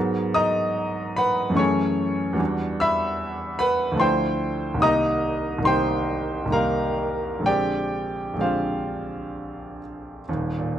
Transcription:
grand piano
Already playing: G#2 F#3 G#3 B3 A#4
0.34 D#5 A#5 D#6
1.16 B4 F#5 B5
1.50 F#2 E3 A3
1.55 C#4 G#4 C#5 G#5 C#6
2.33 E2 E3 G3
2.37 D4 F#4
2.80 E5 B5 E6
3.59 B4 F#5 B5
3.92 D2 F3 A3
3.98 D4 E4 C5 G5 C6
4.74 C2 D#3 A#3
4.80 D#4 G4 D#5 A#5 D#6
5.58 C2 D#3 A#3
5.64 D#4 G4 C5 G5 C6
6.46 C2 D#3 A#3
6.51 D#4 G4 A#4 F5 A#5
7.39 A#1 D3 G#3
7.44 C4 G4 D5 G5
8.34 A#1 D3 G#3
8.39 C4 F4 G4 C5 F5
10.29 D#1 D#2
10.58 A#2

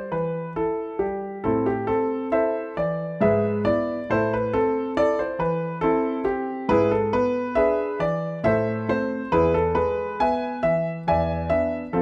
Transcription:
grand piano
Already playing: G3 C5
0.12 E3 B4
0.56 E4 A4
0.99 G3 G4
1.44 A2 C4 E4 A4
1.66 G4
1.87 C4 A4
2.32 E4 A4 C5 E5
2.77 E3 D5
3.21 G#2 G#4 B4 E5
3.65 B3 E4 D5
4.10 A2 E4 A4 C5
4.33 B4
4.53 C4 A4
4.97 E4 A4 D5
5.19 C5
5.39 E3 B4
5.81 C4 E4 A4
6.24 C4 G4
6.69 G#2 E4 G#4 B4
6.91 A4
7.13 B3 B4
7.55 D4 G#4 B4 E5
7.99 E3 D5
8.44 A2 A4 C5 E5
8.89 A3 C4 C5
9.32 E2 E4 G#4 B4
9.54 A4
9.75 G#3 B4
10.20 B3 B4 E5 G#5
10.63 E3 E5
11.07 E2 D5 E5 G#5
11.50 B3 D4 E5
11.93 F2 C4 F4 A4

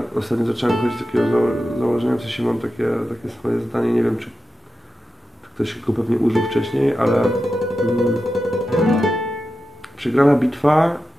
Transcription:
nylon-string guitar
Already playing: B4
0.69 A4
1.16 D4
6.35 A4
7.06 B4
7.15 B4
7.24 B4
7.35 B4
7.44 B4
7.53 B4
7.61 B4
7.70 B4
7.78 B4
7.88 B4
7.98 B4
8.07 B4
8.16 B4
8.26 B4
8.35 B4
8.45 B4
8.53 B4
8.61 B4
8.68 B2
8.72 D3 B4
8.76 E3 F3 B4
8.81 A3
8.86 B3 D4
8.93 E4
8.98 F4
9.03 A4

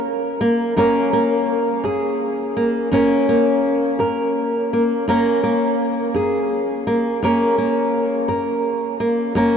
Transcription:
steel-string acoustic guitar
Already playing: F#2 A#3 C#4 A#4
0.41 A#3
0.76 F#2 A#3 C#4 A#4
1.13 A#3
1.84 F#2 G#4
2.57 A#3
2.91 F#2 A#3 C#4 A#4
3.29 A#3
3.99 F#2 A#4
4.73 A#3
5.08 F#2 A#3 C#4 A#4
5.43 A#3
6.14 F#2 G#4
6.87 A#3
7.22 F#2 A#3 C#4 A#4
7.58 A#3
8.28 F#2 A#4
9.00 A#3
9.35 F#2 A#3 C#4 A#4

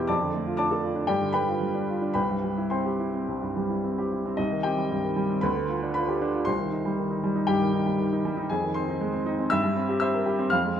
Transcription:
grand piano
Already playing: E2 B2 B3 E4 G4 C5 G5 C6 E6 G6
0.08 F2 D5 A5 D6
0.22 D3
0.34 A3
0.46 F4
0.57 D4 D5 A5 D6
0.71 A4
0.84 F4
0.96 D4
1.07 G2 G4 D5 G5
1.21 D3
1.32 G3 B4 G5 B5
1.47 F4
1.61 G3
1.74 D4
1.88 F4
2.02 D4
2.14 C2 B4 G5 B5
2.29 G2
2.44 G3
2.58 E4
2.70 C4 C5 G5 C6
2.86 G4
3.00 E4
3.14 C4
3.28 C2
3.42 G2
3.56 G3
3.70 E4
3.84 C4
3.98 G4
4.12 E4
4.26 C4
4.37 C2 D#4 D#5
4.52 D#3
4.63 C4 G4 G5
4.77 G3
4.91 G2
5.03 D#3
5.16 G3
5.30 C4
5.41 D2 B4 B5
5.56 D3
5.69 F4
5.83 D4
5.94 F4 B4 B5
6.08 G4
6.22 D4
6.34 F4
6.45 C2 C5 C6
6.59 D#3
6.72 D#4
6.85 G3
6.98 D#3
7.11 D#4
7.24 G3
7.36 D#4
7.47 G2 G4 G5
7.61 D#3
7.74 D#4
7.86 G3
7.99 D#3
8.13 D#4
8.25 G3
8.37 D#4
8.49 F2 G#4 G#5
8.63 D#3
8.74 C4 C5 C6
8.88 D#4
9.01 G#3
9.13 C4
9.26 D#4
9.39 C4
9.50 G2 E5 E6
9.64 G3
9.77 C4
9.89 G4
10.00 C5 E5 E6
10.14 A#4
10.26 G4
10.39 C4
10.50 F2 F5 F6
10.65 G#3

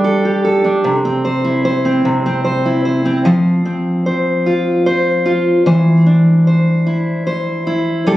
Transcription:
steel-string acoustic guitar
Already playing: G3 D4 G4
0.04 A4
0.25 G4
0.45 A4
0.64 D4
0.84 C3
1.05 C4
1.25 C5
1.44 E4
1.65 C5
1.85 C4
2.05 C3
2.26 C4
2.45 C5
2.66 E4
2.85 C5
3.05 C4
3.25 F3 C5
3.65 C4
4.06 C5
4.46 F4
4.86 C5
5.26 F4
5.66 E3 C5
6.06 D4
6.47 C5
6.87 E4
7.27 C5
7.67 E4
8.07 G3 A4

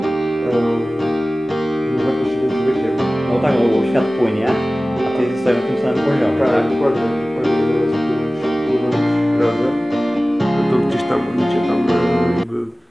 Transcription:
steel-string acoustic guitar
0.02 D#3 A#3 D#4 G4
0.50 D#3 A#3 D#4 G4
0.99 D#3 A#3 D#4 G4
1.49 D#3 A#3 D#4 G4
1.98 D#3 A#3 D#4 G4
2.24 A#3 D#4 G4
2.49 D#3 A#3 D#4 G4
2.74 A#3 D#4 G4
2.98 F2 C3 G3 A3 C4 G4
3.47 G3 A3 C4 G4
3.72 G3 A3 C4 G4
3.97 G3 A3 C4 G4
4.46 F2 C3 G3 A3 C4 G4
4.96 G3 A3 C4 G4
5.45 G3 A3 C4 G4
5.95 D#3 A#3 D#4 G4
6.45 D#3 A#3 D#4 G4
6.70 A#3 D#4 G4
6.95 D#3 A#3 D#4 G4
7.44 D#3 A#3 D#4 G4
7.92 D#3 A#3 D#4 G4
8.41 D#3 A#3 D#4 G4
8.66 A#3 D#4 G4
8.91 A#2 F3 A#3 D4 F4
9.41 F3 A#3 D4 F4
9.90 F3 A#3 D4 F4
10.14 A#3 D4 F4
10.40 C#3 F3 G#3 C#4 F4
10.89 F3 G#3 C#4 F4
11.38 F3 G#3 C#4 F4
11.63 G#3 C#4 F4
11.88 F2 C3 F3 A#3 C4 F4
12.37 F3 A#3 C4 F4

